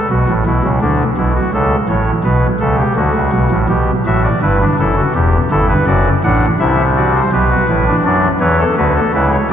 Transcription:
0.10 0.25 B1 medium
0.10 0.26 B2 medium
0.10 0.32 F#4 medium
0.28 0.44 A1 medium
0.28 0.43 A2 medium
0.46 0.62 B1 medium
0.46 0.61 B2 medium
0.46 0.69 E4 medium
0.64 0.79 C#2 medium
0.64 0.79 C#3 medium
0.81 1.04 D2 medium
0.81 1.04 D3 medium
0.81 1.04 D4 medium
1.17 1.40 B1 medium
1.17 1.40 B2 medium
1.17 1.33 E4 medium
1.35 1.51 F#4 medium
1.54 1.76 C#2 medium
1.54 1.76 C#3 medium
1.54 1.76 A4 medium
1.89 2.11 A1 medium
1.89 2.11 A2 medium
1.89 2.11 C#5 medium
2.24 2.47 B1 medium
2.24 2.47 B2 medium
2.24 2.47 B4 medium
2.60 2.83 C#2 medium
2.60 2.83 C#3 medium
2.60 2.76 A4 medium
2.78 2.94 G4 medium
2.96 3.12 D2 medium
2.96 3.12 D3 medium
2.96 3.59 F#4 medium
3.15 3.30 C#2 medium
3.15 3.31 C#3 medium
3.32 3.48 B1 medium
3.32 3.48 B2 medium
3.51 3.67 A1 medium
3.51 3.66 A2 medium
3.69 3.91 B1 medium
3.69 3.91 B2 medium
3.69 3.91 G4 medium
4.06 4.29 A1 medium
4.06 4.28 A2 medium
4.06 4.28 F#4 medium
4.06 4.22 E5 medium
4.24 4.39 D5 medium
4.42 4.64 G1 medium
4.42 4.64 G2 medium
4.42 4.58 E4 medium
4.42 4.65 B4 medium
4.61 4.76 D4 medium
4.79 5.01 F#1 medium
4.79 5.02 F#2 medium
4.79 4.95 E4 medium
4.79 5.02 A4 medium
4.97 5.13 F#4 medium
5.15 5.38 E1 medium
5.15 5.37 E2 medium
5.15 5.38 G4 medium
5.51 5.73 G1 medium
5.51 5.73 G2 medium
5.51 5.74 E4 medium
5.51 5.67 A4 medium
5.69 5.85 B4 medium
5.87 6.10 F#1 medium
5.87 6.09 F#2 medium
5.87 6.09 F#4 medium
5.87 6.09 D5 loud
6.24 6.46 A1 medium
6.24 6.46 A2 medium
6.24 6.46 D4 medium
6.24 6.46 F#5 medium
6.59 7.22 C2 medium
6.59 7.22 C3 medium
6.59 6.82 E4 medium
6.59 6.82 E5 medium
6.97 7.19 F#4 medium
6.97 7.12 D5 medium
7.15 7.30 C5 medium
7.33 7.55 B1 medium
7.33 7.55 B2 medium
7.33 7.48 G4 medium
7.33 7.95 B4 medium
7.51 7.66 F#4 medium
7.69 7.91 A1 medium
7.69 7.91 A2 medium
7.69 7.85 E4 medium
7.88 8.03 D4 medium
8.05 8.28 F#2 medium
8.05 8.28 F#3 medium
8.05 8.28 D4 medium
8.05 8.28 D5 medium
8.40 8.64 E2 medium
8.40 8.63 E3 medium
8.40 8.57 B4 medium
8.40 8.64 C#5 medium
8.59 8.75 A4 loud
8.77 9.00 D2 medium
8.77 9.00 D3 medium
8.77 9.00 F#4 medium
8.77 8.94 B4 medium
8.96 9.12 A4 medium
9.14 9.37 C#2 medium
9.14 9.36 C#3 medium
9.14 9.36 E4 medium
9.14 9.30 B4 medium
9.32 9.48 C#5 medium

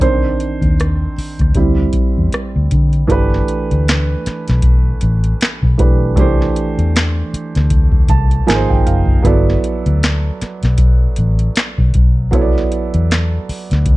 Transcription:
0.01 0.32 C2 medium
0.01 1.13 D#3 soft
0.01 1.13 C4 soft
0.01 1.13 D4 medium
0.01 0.74 C5 medium
0.01 kick loud
0.01 closed hi-hat medium
0.40 closed hi-hat medium
0.61 1.06 D#2 medium
0.61 kick medium
0.61 closed hi-hat soft
0.80 cross-stick medium
0.80 closed hi-hat medium
1.18 muted fingered electric bass stroke soft
1.18 open hi-hat soft
1.39 1.52 D2 medium
1.39 kick medium
1.39 cross-stick soft
1.39 closed hi-hat soft
1.54 1.86 D2 medium
1.54 3.05 G3 soft
1.54 3.06 C4 soft
1.54 3.06 E4 medium
1.54 kick medium
1.54 closed hi-hat medium
1.93 muted fingered electric bass stroke soft
1.93 kick medium
1.93 closed hi-hat medium
2.18 2.30 E2 medium
2.32 muted fingered electric bass stroke soft
2.32 cross-stick loud
2.32 closed hi-hat medium
2.56 2.68 D2 medium
2.71 3.02 D3 medium
2.71 kick medium
2.71 closed hi-hat medium
2.93 closed hi-hat soft
3.07 3.40 G1 loud
3.07 5.73 E3 medium
3.07 5.74 A3 medium
3.07 5.74 D4 medium
3.07 5.75 G4 medium
3.07 kick loud
3.07 closed hi-hat medium
3.12 5.76 B4 medium
3.34 snare soft
3.48 closed hi-hat medium
3.71 4.14 D2 medium
3.71 closed hi-hat soft
3.88 snare loud
3.88 clap medium
3.88 closed hi-hat medium
4.26 muted fingered electric bass stroke soft
4.26 snare soft
4.26 closed hi-hat medium
4.48 4.92 B1 medium
4.48 snare soft
4.48 closed hi-hat soft
4.62 kick medium
4.62 closed hi-hat medium
5.01 5.33 A1 loud
5.01 closed hi-hat medium
5.24 closed hi-hat soft
5.41 snare loud
5.41 clap medium
5.41 closed hi-hat medium
5.63 5.76 B1 medium
5.63 kick medium
5.78 6.17 B1 medium
5.78 6.16 E3 medium
5.78 6.15 A3 medium
5.78 6.16 D4 medium
5.78 6.17 G4 soft
5.78 6.17 B4 medium
5.78 kick loud
5.78 closed hi-hat medium
6.15 6.47 C2 loud
6.15 6.24 D#3 medium
6.15 8.43 A3 medium
6.15 8.44 D4 medium
6.15 8.44 G4 medium
6.15 kick loud
6.15 closed hi-hat medium
6.20 8.46 E3 medium
6.20 8.45 C5 medium
6.42 snare soft
6.56 closed hi-hat medium
6.79 7.21 E2 medium
6.79 closed hi-hat soft
6.96 snare loud
6.96 clap medium
6.96 closed hi-hat medium
7.34 muted fingered electric bass stroke soft
7.34 closed hi-hat medium
7.55 8.11 D2 medium
7.55 snare soft
7.55 closed hi-hat soft
7.70 kick loud
7.70 closed hi-hat medium
7.92 kick medium
8.08 8.40 C2 loud
8.08 8.45 A5 medium
8.08 kick medium
8.08 closed hi-hat medium
8.31 closed hi-hat soft
8.47 8.66 G#1 loud
8.47 9.24 F3 medium
8.47 9.24 A#3 medium
8.47 9.24 D#4 medium
8.47 9.25 G#4 medium
8.47 8.55 A#4 medium
8.47 8.68 G#5 medium
8.47 snare loud
8.47 closed hi-hat medium
8.51 clap medium
8.55 9.28 C5 medium
8.70 8.83 G#1 medium
8.70 8.85 G5 medium
8.70 kick loud
8.86 9.17 F#1 medium
8.86 9.22 F5 medium
8.86 closed hi-hat medium
9.06 kick medium
9.22 9.55 G1 loud
9.22 12.27 F#3 medium
9.22 12.28 B3 medium
9.22 12.28 E4 medium
9.22 12.29 A4 medium
9.22 kick loud
9.22 closed hi-hat medium
9.27 12.29 D5 medium
9.50 snare soft
9.64 closed hi-hat medium
9.86 10.29 D2 loud
9.86 closed hi-hat soft
10.03 snare loud
10.03 clap medium
10.03 closed hi-hat medium
10.41 muted fingered electric bass stroke soft
10.41 snare soft
10.41 closed hi-hat medium
10.63 11.06 B1 medium
10.63 snare soft
10.63 closed hi-hat soft
10.78 kick medium
10.78 closed hi-hat medium
11.16 11.48 A1 loud
11.16 closed hi-hat medium
11.39 closed hi-hat soft
11.56 snare loud
11.56 clap medium
11.56 closed hi-hat medium
11.78 11.91 B1 medium
11.78 kick medium
11.94 12.33 B1 medium
11.94 kick loud
11.94 closed hi-hat medium
12.31 12.63 C2 loud
12.31 13.97 F#3 medium
12.31 13.97 B3 medium
12.31 13.97 E4 medium
12.31 13.97 A4 medium
12.31 kick loud
12.31 closed hi-hat medium
12.35 12.41 C#5 medium
12.42 13.97 D5 medium
12.58 snare soft
12.72 closed hi-hat medium
12.94 13.37 E2 medium
12.94 closed hi-hat soft
13.11 snare loud
13.11 clap medium
13.11 closed hi-hat medium
13.49 muted fingered electric bass stroke soft
13.49 open hi-hat soft
13.71 13.97 D2 medium
13.71 snare soft
13.71 closed hi-hat soft
13.86 kick medium
13.86 closed hi-hat medium

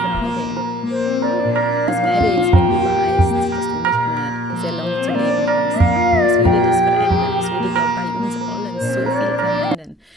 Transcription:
0.00 1.44 A#2 medium
0.00 2.07 F3 medium
0.00 0.21 A#3 medium
0.21 0.83 A#3 soft
0.57 tabla tin medium
0.83 2.68 A#3 medium
0.90 1.20 C5 medium
1.06 1.33 C4 soft
1.22 1.53 D5 medium
1.22 tabla tin medium
1.31 1.41 F4 soft
1.40 1.71 D4 medium
1.44 3.91 A#2 medium
1.54 1.89 D5 medium
1.54 tabla na medium
1.72 2.07 D4 soft
1.88 2.55 F5 medium
1.88 tabla te medium
2.04 4.52 F3 medium
2.04 2.71 F4 medium
2.04 tabla te soft
2.21 tabla ke soft
2.38 tabla te medium
2.53 3.52 G5 medium
2.53 tabla tin medium
2.53 tabla ge medium
2.68 3.30 A#3 medium
2.68 2.78 G4 medium
2.76 2.84 F4 soft
2.82 3.67 G4 medium
3.19 tabla tin medium
3.19 tabla ge medium
3.30 5.15 A#3 medium
3.52 tabla na soft
3.85 tabla na medium
3.92 6.37 A#2 medium
4.17 tabla na medium
4.50 7.00 F3 medium
4.50 tabla tin medium
4.83 5.11 C5 medium
4.98 5.32 C4 soft
5.09 5.17 F5 soft
5.15 5.75 A#3 soft
5.15 5.47 D5 medium
5.15 tabla tin medium
5.30 5.98 D4 medium
5.48 5.81 D5 medium
5.48 tabla na medium
5.75 7.60 A#3 soft
5.80 6.23 F5 medium
5.80 tabla na medium
5.80 tabla ge medium
5.96 6.63 F4 medium
6.12 tabla ge soft
6.23 6.44 D5 medium
6.38 8.80 A#2 medium
6.45 7.39 G5 medium
6.45 tabla tin medium
6.45 tabla ge medium
6.62 7.60 G4 medium
7.00 9.42 F3 medium
7.11 tabla tin medium
7.11 tabla ge medium
7.43 tabla na soft
7.60 8.19 A#3 medium
7.76 tabla na medium
8.19 9.75 A#3 medium
8.41 tabla tin medium
8.75 9.07 C5 medium
8.81 9.75 A#2 medium
8.81 8.91 D4 soft
8.89 9.23 C4 soft
9.06 9.38 D5 medium
9.06 tabla tin medium
9.22 9.75 D4 medium
9.38 9.65 D5 medium
9.38 tabla na soft
9.42 9.75 F3 medium
9.64 9.72 G5 medium
9.71 9.75 F5 medium
9.71 tabla te medium

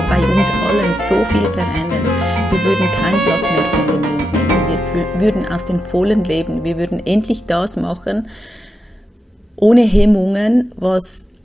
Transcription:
0.00 0.18 G#4 medium
0.06 0.49 C2 medium
0.06 0.33 C4 medium
0.06 0.33 C5 medium
0.06 0.33 C6 medium
0.06 cowbell medium
0.06 high conga soft
0.22 0.85 C5 loud
0.22 cowbell loud
0.22 low agogo medium
0.37 0.63 F3 medium
0.37 0.64 F4 medium
0.37 0.63 F5 medium
0.37 high conga soft
0.37 low agogo loud
0.37 claves medium
0.53 1.24 A#1 medium
0.53 cowbell medium
0.53 high conga medium
0.53 low timbale medium
0.68 0.93 C#4 medium
0.68 0.94 C#5 medium
0.68 0.94 C#6 medium
0.68 high conga medium
0.68 low agogo medium
0.83 0.99 A#4 medium
0.83 cowbell loud
0.83 high conga soft
0.83 low agogo loud
0.83 claves medium
0.99 1.24 F3 medium
0.99 1.24 F4 medium
0.99 1.41 A#4 medium
0.99 1.24 F5 medium
1.14 cowbell medium
1.14 high conga medium
1.14 low agogo medium
1.29 1.72 F2 loud
1.29 1.42 A#3 medium
1.29 1.42 A#4 medium
1.29 1.42 A#5 medium
1.29 high conga loud
1.29 low conga medium
1.29 low agogo loud
1.29 claves medium
1.44 1.57 C#4 medium
1.44 1.57 C#5 medium
1.44 1.57 C#6 medium
1.44 cowbell loud
1.44 high conga soft
1.60 1.85 A#3 medium
1.60 1.85 A#4 medium
1.60 1.85 A#5 medium
1.60 high conga soft
1.60 low agogo medium
1.74 2.46 F2 medium
1.74 cowbell medium
1.74 high conga soft
1.74 low agogo loud
1.74 claves medium
1.89 2.03 C3 medium
1.89 2.03 C4 loud
1.89 2.03 C5 medium
1.89 cowbell medium
1.89 high conga medium
2.04 2.18 C3 medium
2.04 2.18 C4 medium
2.04 2.18 C5 medium
2.04 cowbell loud
2.04 high conga soft
2.04 low agogo medium
2.09 2.50 G#4 medium
2.20 2.46 F3 medium
2.20 2.46 F4 medium
2.20 2.46 F5 medium
2.20 high conga soft
2.20 low agogo medium
2.35 cowbell medium
2.35 high conga loud
2.35 low agogo loud
2.35 claves medium
2.50 2.94 G#2 medium
2.50 2.77 C4 medium
2.50 2.77 C5 medium
2.50 3.14 C5 loud
2.50 2.77 C6 medium
2.50 cowbell medium
2.50 high conga soft
2.65 cowbell loud
2.65 high conga soft
2.65 low agogo medium
2.81 3.07 F3 medium
2.81 3.07 F4 medium
2.81 3.07 F5 medium
2.81 high conga soft
2.81 low agogo loud
2.81 claves medium
2.95 3.68 A#1 medium
2.95 cowbell medium
2.95 high conga medium
2.95 low timbale medium
3.13 3.38 C#4 medium
3.13 3.38 C#5 medium
3.13 3.43 C#5 loud
3.13 3.38 C#6 medium
3.13 high conga medium
3.13 low agogo medium
3.26 cowbell loud
3.26 high bongo loud
3.26 high conga soft
3.26 low agogo loud
3.26 claves medium
3.42 3.68 F3 medium
3.42 3.68 F4 medium
3.42 3.86 C#5 loud
3.42 3.69 F5 medium
3.42 high bongo medium
3.42 high conga soft
3.57 cowbell medium
3.57 high bongo medium
3.57 high conga medium
3.57 high timbale medium
3.57 low agogo medium
3.73 4.16 A#2 medium
3.73 3.86 A#3 medium
3.73 3.86 A#4 medium
3.73 3.86 A#5 medium
3.73 low bongo loud
3.73 high conga loud
3.73 low conga medium
3.73 high timbale loud
3.73 low agogo loud
3.73 claves medium
3.88 4.01 C#4 medium
3.88 4.01 C#5 medium
3.88 4.01 C#6 medium
3.88 cowbell loud
3.88 low bongo medium
3.88 high conga soft
3.88 low conga medium
3.88 low timbale medium
4.03 4.29 A#3 medium
4.03 4.29 A#4 medium
4.03 4.30 A#5 medium
4.03 low bongo medium
4.03 high conga soft
4.03 low timbale medium
4.03 low agogo loud
4.19 4.46 F2 medium
4.19 cowbell medium
4.19 high conga soft
4.19 low timbale medium
4.19 low agogo loud
4.19 claves medium
4.34 4.47 C3 loud
4.34 4.47 C4 medium
4.34 4.48 C5 loud
4.34 cowbell medium
4.34 low bongo medium
4.34 high conga medium
4.34 low timbale medium
4.49 8.40 F1 medium
4.49 8.40 F3 medium
4.49 8.40 C4 medium
4.49 8.40 F4 medium
4.49 8.40 G4 medium
4.49 8.40 G#4 medium
4.49 8.40 C5 loud
4.49 low bongo medium
4.49 low conga medium
4.49 low timbale loud
4.49 claves loud

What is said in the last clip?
bei uns allen so viel verändern. Wir würden kein Blatt mehr von den Mund nehmen. Wir würden aus den Vollen leben. Wir würden endlich das machen, ohne Hemmungen, was